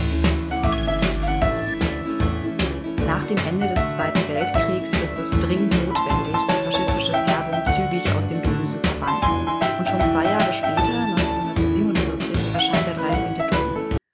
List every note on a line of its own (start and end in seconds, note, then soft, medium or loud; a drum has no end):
0.00 0.10 A2 medium
0.00 0.10 E3 medium
0.00 0.11 A3 medium
0.00 0.10 C#4 medium
0.10 0.24 A3 soft
0.10 0.25 C#4 medium
0.10 0.24 E4 medium
0.24 0.45 C#2 medium
0.24 0.49 E3 medium
0.24 0.50 A3 medium
0.24 0.50 C#4 medium
0.24 0.48 E4 medium
0.24 snare loud
0.48 0.61 C#2 loud
0.48 0.64 C#4 medium
0.48 0.64 E4 medium
0.48 0.64 F#5 medium
0.53 0.64 A3 soft
0.63 0.85 A1 medium
0.63 0.89 A2 loud
0.63 0.89 E3 loud
0.63 0.89 A3 loud
0.63 0.88 C#4 medium
0.63 0.87 E4 loud
0.63 0.86 E5 medium
0.63 kick loud
0.63 open hi-hat medium
0.87 1.01 C#2 medium
0.87 1.02 A3 soft
0.87 1.03 C#4 medium
0.87 1.03 E4 medium
0.87 1.26 E5 medium
1.02 1.24 C#2 medium
1.02 1.27 E3 medium
1.02 1.28 A3 medium
1.02 1.27 C#4 medium
1.02 1.25 E4 medium
1.02 snare loud
1.23 1.39 C#2 medium
1.23 1.41 E4 soft
1.23 1.25 F5 medium
1.28 1.41 A3 soft
1.28 1.42 C#4 soft
1.28 1.42 F#5 medium
1.41 1.63 A1 medium
1.41 1.66 A2 medium
1.41 1.67 E3 medium
1.41 1.67 A3 medium
1.41 1.66 C#4 loud
1.41 1.64 E4 medium
1.41 2.56 E5 loud
1.41 kick loud
1.41 open hi-hat medium
1.65 1.79 A3 soft
1.65 1.80 C#4 medium
1.65 1.81 E4 medium
1.65 muted upright bass stroke medium
1.79 2.02 D2 medium
1.79 2.05 E3 medium
1.79 2.05 A3 medium
1.79 2.06 C#4 medium
1.79 2.04 E4 medium
1.79 snare loud
1.79 open hi-hat medium
2.05 2.20 A3 medium
2.05 2.20 C#4 medium
2.05 2.20 E4 medium
2.05 muted upright bass stroke medium
2.20 2.41 E2 loud
2.20 2.45 A2 loud
2.20 2.45 E3 medium
2.20 2.45 A3 loud
2.20 2.44 C#4 loud
2.20 2.42 E4 loud
2.20 kick loud
2.20 open hi-hat medium
2.43 2.59 A3 medium
2.43 2.60 C#4 medium
2.43 2.58 E4 medium
2.43 muted upright bass stroke medium
2.58 2.80 C#2 medium
2.58 2.84 E3 medium
2.58 2.84 A3 medium
2.58 2.84 C#4 medium
2.58 2.83 E4 medium
2.58 snare loud
2.58 open hi-hat medium
2.84 2.98 A3 medium
2.84 2.99 C#4 medium
2.84 2.98 E4 medium
2.84 muted upright bass stroke medium
2.98 3.19 D2 loud
2.98 3.23 D3 medium
2.98 3.23 A3 loud
2.98 3.22 D4 loud
2.98 3.21 F#4 loud
2.98 kick loud
2.98 open hi-hat medium
3.22 3.37 A3 medium
3.22 3.38 D4 medium
3.22 3.37 F#4 medium
3.22 muted upright bass stroke medium
3.37 3.58 F#2 loud
3.37 3.62 D3 medium
3.37 3.63 A3 medium
3.37 3.62 D4 medium
3.37 3.61 F#4 medium
3.37 snare loud
3.61 3.74 F#2 medium
3.61 3.76 A3 soft
3.61 3.76 D4 medium
3.61 3.77 F#4 medium
3.61 3.76 F#5 medium
3.76 3.97 D2 loud
3.76 4.01 D3 medium
3.76 4.02 A3 medium
3.76 4.01 D4 medium
3.76 4.00 F#4 medium
3.76 3.98 E5 loud
3.76 kick loud
3.76 open hi-hat medium
4.00 4.13 F#2 loud
4.00 4.15 D4 medium
4.00 4.15 F#4 medium
4.00 4.38 E5 medium
4.04 4.14 A3 soft
4.14 4.36 F#2 medium
4.14 4.39 D3 medium
4.14 4.40 A3 medium
4.14 4.39 D4 medium
4.14 4.38 F#4 medium
4.14 snare loud
4.35 4.52 G1 medium
4.35 4.54 F#4 soft
4.35 4.38 F5 medium
4.41 4.53 A3 soft
4.41 4.54 D4 medium
4.41 4.54 F#5 medium
4.53 4.75 A1 medium
4.53 4.79 A2 medium
4.53 4.79 E3 medium
4.53 4.79 A3 medium
4.53 4.79 C#4 medium
4.53 4.77 E4 medium
4.53 5.69 E5 loud
4.53 kick loud
4.53 open hi-hat medium
4.78 4.92 A3 soft
4.78 4.93 C#4 medium
4.78 4.93 E4 medium
4.78 muted upright bass stroke medium
4.92 5.15 D2 medium
4.92 5.18 E3 medium
4.92 5.18 A3 medium
4.92 5.17 C#4 medium
4.92 5.15 E4 medium
4.92 snare loud
4.92 open hi-hat soft
5.16 5.31 A3 medium
5.16 5.32 C#4 medium
5.16 5.32 E4 medium
5.16 muted upright bass stroke medium
5.31 5.53 E2 medium
5.31 5.57 A2 medium
5.31 5.57 E3 loud
5.31 5.57 A3 loud
5.31 5.57 C#4 loud
5.31 5.55 E4 loud
5.31 kick loud
5.31 open hi-hat medium
5.56 5.72 A3 medium
5.56 5.72 C#4 medium
5.56 5.71 E4 medium
5.56 muted upright bass stroke medium
5.71 5.92 C#2 medium
5.71 5.96 E3 medium
5.71 5.97 A3 medium
5.71 5.95 C#4 medium
5.71 5.94 E4 medium
5.71 snare loud
5.71 open hi-hat medium
5.91 5.93 B5 medium
5.95 6.10 A3 soft
5.95 6.11 C#4 soft
5.95 6.10 E4 soft
5.95 6.08 A5 medium
5.95 6.09 C6 loud
5.95 muted upright bass stroke medium
6.10 6.31 A1 loud
6.10 6.35 A2 medium
6.10 6.36 E3 medium
6.10 6.36 A3 medium
6.10 6.35 C#4 medium
6.10 6.33 E4 medium
6.10 6.33 A5 medium
6.10 6.33 C6 medium
6.10 kick loud
6.10 open hi-hat medium
6.34 6.50 A3 soft
6.34 6.50 C#4 soft
6.34 6.49 E4 medium
6.34 6.48 A5 medium
6.34 6.49 C6 medium
6.34 muted upright bass stroke medium
6.48 6.70 C#2 medium
6.48 6.74 E3 medium
6.48 6.75 A3 medium
6.48 6.75 C#4 medium
6.48 6.72 C#5 medium
6.48 6.73 A5 medium
6.48 snare loud
6.48 open hi-hat medium
6.53 6.73 E4 medium
6.74 6.86 C#2 loud
6.74 6.88 A3 soft
6.74 6.89 C#4 medium
6.74 6.89 E4 medium
6.74 6.86 C#5 medium
6.74 6.87 A5 medium
6.87 7.09 A1 medium
6.87 7.13 A2 medium
6.87 7.13 E3 medium
6.87 7.14 A3 medium
6.87 7.13 C#4 loud
6.87 7.11 E4 loud
6.87 7.11 C#5 medium
6.87 7.12 A5 medium
6.87 kick loud
6.87 open hi-hat medium
7.12 7.25 C#2 medium
7.12 7.28 A3 soft
7.12 7.28 C#4 medium
7.12 7.27 E4 medium
7.12 7.26 E5 medium
7.12 7.27 G5 loud
7.27 7.49 C#2 loud
7.27 7.52 E3 medium
7.27 7.53 A3 medium
7.27 7.53 C#4 medium
7.27 7.52 E4 medium
7.27 7.51 E5 medium
7.27 7.51 G5 loud
7.27 snare loud
7.52 7.64 C#2 medium
7.52 7.66 A3 soft
7.52 7.68 C#4 soft
7.52 7.67 E4 medium
7.52 7.66 E5 medium
7.52 7.66 G5 medium
7.66 7.87 D2 loud
7.66 7.92 D3 medium
7.66 7.92 A3 medium
7.66 7.92 D4 medium
7.66 7.90 F#4 medium
7.66 8.42 F#5 loud
7.66 kick loud
7.66 open hi-hat medium
7.91 8.06 A3 soft
7.91 8.07 D4 soft
7.91 8.06 F#4 medium
7.91 muted upright bass stroke medium
8.05 8.27 G2 medium
8.05 8.31 D3 medium
8.05 8.31 A3 medium
8.05 8.32 D4 medium
8.05 8.30 F#4 medium
8.05 snare loud
8.31 8.45 A3 soft
8.31 8.45 D4 medium
8.31 8.45 F#4 medium
8.31 muted upright bass stroke medium
8.44 8.66 A2 medium
8.44 8.70 D3 loud
8.44 8.70 A3 loud
8.44 8.70 D4 loud
8.44 8.68 F#4 loud
8.44 kick loud
8.44 open hi-hat medium
8.69 8.84 A3 medium
8.69 8.85 D4 medium
8.69 8.84 F#4 medium
8.69 muted upright bass stroke medium
8.84 9.05 D2 medium
8.84 9.09 D3 medium
8.84 9.09 A3 medium
8.84 9.10 D4 medium
8.84 9.09 F#4 medium
8.84 snare loud
9.03 9.06 B5 medium
9.03 9.21 C6 loud
9.08 9.24 D4 soft
9.08 9.23 F#4 soft
9.08 9.21 A5 medium
9.08 muted upright bass stroke medium
9.13 9.25 A3 soft
9.22 9.44 E1 loud
9.22 9.48 E2 medium
9.22 9.48 B2 medium
9.22 9.48 E3 medium
9.22 9.49 G#3 loud
9.22 9.48 D4 medium
9.22 9.45 G#5 medium
9.22 9.45 C6 loud
9.22 kick loud
9.22 open hi-hat medium
9.26 9.47 E4 medium
9.47 9.63 G#3 medium
9.47 9.63 D4 soft
9.47 9.62 E4 medium
9.47 9.61 G#5 medium
9.47 9.61 C6 loud
9.51 9.62 E3 soft
9.61 9.83 G#1 medium
9.61 9.87 E3 medium
9.61 9.87 G#3 medium
9.61 9.84 E5 loud
9.61 9.85 G5 loud
9.61 snare loud
9.61 open hi-hat medium
9.65 9.87 D4 medium
9.65 9.86 E4 medium
9.86 9.99 G#1 medium
9.86 10.01 G#3 medium
9.86 10.01 D4 medium
9.86 10.01 E4 medium
9.86 9.98 E5 medium
9.86 9.98 G5 medium
9.90 10.00 E3 soft
9.99 10.22 E1 medium
9.99 10.25 E2 loud
9.99 10.26 B2 loud
9.99 10.26 E3 loud
9.99 10.26 G#3 medium
9.99 10.26 D4 loud
9.99 10.23 E5 medium
9.99 10.24 G5 medium
9.99 kick loud
9.99 open hi-hat medium
10.03 10.25 E4 loud
10.24 10.38 G#1 medium
10.24 10.40 E3 soft
10.24 10.41 G#3 medium
10.24 10.40 D4 medium
10.24 10.40 E4 medium
10.24 10.38 E5 loud
10.24 10.38 G5 loud
10.39 10.61 G#1 medium
10.39 10.65 E3 medium
10.39 10.65 G#3 medium
10.39 10.65 D4 medium
10.39 10.61 E5 medium
10.39 10.62 G5 loud
10.39 snare loud
10.39 open hi-hat medium
10.44 10.64 E4 medium
10.63 10.76 G#1 medium
10.63 10.80 G#3 soft
10.63 10.80 D4 soft
10.63 10.79 E4 medium
10.63 10.77 E5 medium
10.63 10.78 G5 medium
10.68 10.79 E3 soft
10.77 11.00 A1 loud
10.77 11.04 A2 medium
10.77 11.04 E3 medium
10.77 11.04 A3 medium
10.77 11.04 C#4 medium
10.77 11.54 A5 loud
10.77 kick loud
10.77 open hi-hat medium
10.82 11.03 E4 medium
11.03 11.18 A3 soft
11.03 11.19 C#4 medium
11.03 11.18 E4 medium
11.03 muted upright bass stroke medium
11.17 11.39 D2 loud
11.17 11.43 E3 medium
11.17 11.43 A3 medium
11.17 11.42 C#4 medium
11.17 11.41 E4 medium
11.17 snare loud
11.42 11.56 A3 medium
11.42 11.57 C#4 medium
11.42 11.57 E4 medium
11.42 muted upright bass stroke medium
11.56 11.78 E2 medium
11.56 11.81 A2 loud
11.56 11.81 E3 medium
11.56 11.81 A3 loud
11.56 11.82 C#4 loud
11.56 11.80 E4 loud
11.56 kick loud
11.56 open hi-hat soft
11.81 11.94 A3 medium
11.81 11.95 C#4 medium
11.81 11.96 E4 medium
11.81 muted upright bass stroke medium
11.95 12.17 C#2 medium
11.95 12.20 E3 medium
11.95 12.20 A3 medium
11.95 12.20 C#4 medium
11.95 12.18 E4 medium
11.95 snare loud
12.19 12.34 A3 medium
12.19 12.35 C#4 medium
12.19 12.34 E4 medium
12.19 snare medium
12.34 12.54 A1 medium
12.34 12.59 A2 medium
12.34 12.60 E3 medium
12.34 12.60 A3 medium
12.34 12.60 C#4 medium
12.34 12.59 E4 medium
12.34 kick loud
12.34 crash loud
12.54 12.57 F5 medium
12.59 12.75 C#4 soft
12.59 12.74 E4 medium
12.59 12.73 F#5 medium
12.59 closed hi-hat medium
12.63 12.74 A3 soft
12.73 12.94 E2 medium
12.73 12.99 A2 medium
12.73 12.99 E3 medium
12.73 12.99 A3 medium
12.73 12.99 C#4 medium
12.73 12.97 E4 medium
12.73 12.97 E5 loud
12.73 snare loud
12.73 closed hi-hat medium
12.98 13.10 C#2 medium
12.98 13.12 A3 soft
12.98 13.13 C#4 medium
12.98 13.13 E4 medium
12.98 13.12 B4 medium
12.98 closed hi-hat medium
13.09 13.32 A1 medium
13.09 13.37 E3 medium
13.09 13.12 F5 medium
13.09 kick loud
13.09 closed hi-hat medium
13.13 13.38 A3 medium
13.13 13.37 C#4 medium
13.13 13.35 E4 medium
13.13 13.37 F#5 medium
13.36 13.52 A3 soft
13.36 13.52 C#4 medium
13.36 13.51 E4 soft
13.36 13.53 E5 loud
13.36 muted upright bass stroke medium
13.36 closed hi-hat medium
13.52 13.71 C#2 medium
13.52 13.77 A2 medium
13.52 13.77 E3 medium
13.52 13.77 A3 medium
13.52 13.76 C#4 medium
13.52 13.75 E4 medium
13.52 13.76 B4 loud
13.52 snare loud
13.52 closed hi-hat medium
13.76 13.91 A3 soft
13.76 13.92 C#4 soft
13.76 13.91 E4 soft
13.76 13.98 A4 medium
13.76 muted upright bass stroke medium
13.76 closed hi-hat medium
13.91 13.98 A1 loud
13.91 13.98 A2 medium
13.91 13.98 E3 medium
13.91 13.98 A3 medium
13.91 13.98 C#4 medium
13.91 13.98 E4 medium
13.91 kick loud
13.91 closed hi-hat medium